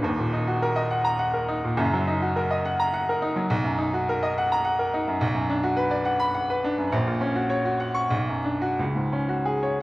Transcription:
0.02 1.74 D#1 medium
0.02 1.75 D#2 medium
0.19 0.43 A#2 medium
0.33 0.57 D#4 medium
0.47 0.71 F#4 medium
0.62 0.85 A#4 medium
0.76 0.99 D#5 medium
0.91 1.14 F#5 medium
1.04 1.28 A#5 medium
1.19 1.43 F#5 medium
1.34 1.58 A#4 medium
1.48 1.73 D#4 medium
1.64 1.79 A#2 medium
1.77 3.46 F#1 medium
1.77 3.46 F#2 medium
1.93 2.16 F#3 medium
2.08 2.31 D#4 medium
2.22 2.45 F#4 medium
2.36 2.59 A#4 medium
2.51 2.73 D#5 medium
2.65 2.88 F#5 medium
2.80 3.02 A#5 loud
2.94 3.17 F#5 medium
3.09 3.31 A#4 medium
3.22 3.45 D#4 medium
3.36 3.50 F#3 medium
3.50 5.18 B1 medium
3.64 3.88 F#2 medium
3.78 4.02 D#4 medium
3.94 4.17 F#4 medium
4.09 4.32 A#4 medium
4.23 4.46 D#5 medium
4.38 4.60 F#5 medium
4.52 4.74 A#5 medium
4.65 4.88 F#5 medium
4.79 5.02 A#4 medium
4.94 5.16 D#4 medium
5.08 5.22 F#2 medium
5.21 6.89 B1 medium
5.35 5.58 F#2 medium
5.50 5.73 D4 medium
5.63 5.87 F#4 medium
5.77 6.00 B4 medium
5.91 6.15 D5 medium
6.05 6.29 F#5 medium
6.20 6.44 B5 loud
6.34 6.58 F#5 medium
6.50 6.73 B4 medium
6.64 6.87 D4 medium
6.78 6.93 F#2 medium
6.92 8.08 A#1 medium
7.07 7.30 A#2 medium
7.21 7.45 C#4 medium
7.35 7.60 F#4 medium
7.50 7.74 C#5 medium
7.65 7.90 F#4 medium
7.80 8.05 F#5 medium
7.94 8.11 C#6 medium
8.10 8.75 B1 medium
8.28 8.55 F#2 medium
8.44 8.71 D4 medium
8.61 8.78 F#4 medium
8.79 9.82 C#2 medium
8.95 9.22 G#2 medium
9.12 9.39 C#4 medium
9.29 9.56 F#4 medium
9.46 9.73 G#4 medium
9.63 9.82 C#5 medium

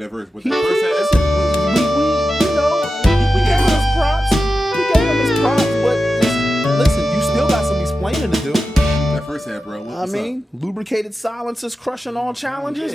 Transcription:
0.51 0.59 D4 medium
0.51 0.60 F#4 medium
0.51 0.94 A4 medium
0.93 1.14 D5 medium
1.12 2.64 D2 medium
1.12 1.73 D3 medium
1.12 1.76 A3 medium
1.12 3.02 D4 medium
1.12 1.54 F#4 medium
1.12 1.70 D5 medium
1.12 kick loud
1.12 ride medium
1.17 2.82 A4 medium
1.54 3.02 F#4 soft
1.54 ride medium
1.68 1.80 E5 medium
1.76 2.36 A3 medium
1.76 2.32 D5 medium
1.76 snare medium
1.76 ride medium
2.30 2.43 E5 medium
2.40 3.00 A2 medium
2.40 2.85 D5 loud
2.40 snare medium
2.40 ride medium
2.83 3.05 A4 medium
2.83 3.05 F#5 medium
3.04 4.55 G1 medium
3.04 3.64 G3 medium
3.04 3.45 B4 medium
3.04 3.13 B4 medium
3.04 3.13 E5 medium
3.04 4.34 G5 loud
3.04 kick loud
3.04 ride medium
3.46 3.58 A4 medium
3.58 4.95 B4 soft
3.68 4.28 D4 medium
3.68 snare medium
3.68 ride medium
4.31 4.91 D3 medium
4.31 4.74 G4 medium
4.31 snare medium
4.31 ride medium
4.73 4.93 G4 medium
4.73 4.94 B4 medium
4.94 6.46 A1 medium
4.94 5.54 A2 medium
4.94 5.58 C#4 medium
4.94 6.84 E4 medium
4.94 5.36 G4 medium
4.94 6.86 A4 medium
4.94 5.34 B4 loud
4.94 kick loud
4.94 ride medium
5.34 6.83 G4 medium
5.34 5.48 A4 loud
5.34 ride medium
5.47 6.21 C#5 medium
5.58 6.18 C#4 medium
5.58 snare medium
5.58 ride medium
6.21 6.63 B2 medium
6.21 6.28 A4 medium
6.21 6.29 C#5 medium
6.21 6.60 E5 loud
6.21 snare medium
6.21 ride medium
6.64 6.86 C#3 medium
6.64 8.09 D5 medium
6.85 8.37 D2 medium
6.85 7.45 D3 medium
6.85 8.54 A4 medium
6.85 kick loud
6.85 ride medium
7.28 8.74 F#4 medium
7.49 8.08 A3 medium
7.49 snare medium
7.49 ride medium
8.13 8.72 A2 medium
8.13 snare medium
8.33 snare medium
8.54 8.78 A4 medium
8.54 snare medium
8.76 9.15 D2 medium
8.76 9.14 D3 medium
8.76 9.14 A3 medium
8.76 9.14 D4 medium
8.76 9.15 F#4 medium
8.76 9.15 A4 medium
8.76 9.16 D5 medium
8.76 kick loud
8.76 crash medium

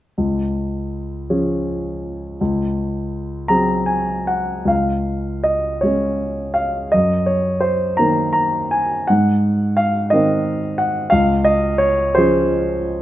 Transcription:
0.18 1.26 C#2 soft
1.30 2.36 F3 soft
1.30 2.36 C#4 soft
1.30 2.36 G#4 soft
2.41 3.48 C#2 soft
3.48 4.66 F#3 soft
3.48 4.67 C4 soft
3.48 4.67 G#4 soft
3.48 3.89 A#5 medium
3.86 4.29 G#5 medium
4.27 4.69 F#5 medium
4.65 5.76 C#2 soft
4.65 5.44 F5 medium
5.44 5.82 D#5 soft
5.81 6.90 G#3 soft
5.81 6.90 C#4 soft
5.81 6.90 G#4 soft
5.81 6.57 C#5 medium
6.54 6.92 F5 medium
6.92 7.96 F#2 soft
6.92 7.28 D#5 medium
7.26 7.63 C#5 medium
7.61 7.98 C5 medium
7.97 9.03 D#3 soft
7.97 9.03 A#3 soft
7.97 9.03 A#4 soft
7.97 8.31 A#5 medium
8.33 8.71 A#5 medium
8.71 9.07 G#5 medium
9.07 10.09 G#2 soft
9.07 9.76 F#5 medium
9.77 10.11 F5 medium
10.10 11.09 D#3 soft
10.10 11.09 C4 soft
10.10 11.09 A#4 soft
10.10 10.79 D#5 medium
10.78 11.12 F#5 medium
11.10 12.12 C#2 soft
11.10 11.45 F5 medium
11.45 11.80 D#5 medium
11.78 12.14 C#5 medium
12.15 13.02 F3 soft
12.15 13.02 C#4 soft
12.15 13.02 G#4 soft
12.15 12.50 C5 medium

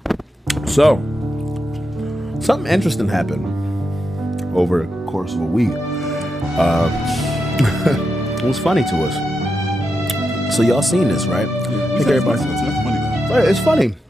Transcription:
0.45 3.40 D2 soft
0.45 swell soft
0.83 2.28 A2 soft
1.22 2.32 D3 soft
1.95 3.40 A3 soft
2.34 3.41 D3 soft
2.70 3.41 A2 soft
3.08 3.43 F#3 soft
3.44 6.38 G2 soft
3.80 5.24 D3 soft
4.18 5.27 B3 soft
4.91 6.38 F#4 soft
5.29 6.38 B3 soft
5.66 6.40 D3 soft
5.66 6.38 D5 medium
6.03 6.40 D4 soft
6.42 9.38 D2 medium
6.42 9.39 A2 medium
6.42 9.39 F#3 medium
6.42 9.39 D4 medium
6.42 9.40 F#4 medium
6.42 7.19 F#5 medium
6.42 downlifter medium
6.80 8.26 A2 soft
7.18 8.64 D3 soft
7.18 7.94 E5 medium
7.54 9.01 F#3 soft
7.93 9.38 A3 soft
7.93 8.68 D5 medium
8.69 9.43 F#5 medium
9.05 9.41 D3 soft
9.41 12.35 G2 medium
9.41 12.36 B2 medium
9.41 12.36 F#3 medium
9.41 12.36 G3 medium
9.41 13.81 D4 medium
9.45 9.81 G5 medium
9.79 11.24 D3 soft
9.79 10.92 E5 medium
10.17 11.61 B3 soft
10.54 11.98 D4 soft
10.90 12.35 F#4 soft
10.90 11.62 D5 medium
11.68 12.37 D5 medium
12.03 12.39 B3 soft
12.40 13.81 D2 medium
12.40 13.81 A2 medium
12.40 13.81 F#3 medium
12.40 13.81 A4 medium
12.40 13.15 F#5 medium
12.78 13.81 A2 soft
13.15 13.81 D3 soft
13.15 13.81 E5 medium
13.52 13.81 F#3 soft

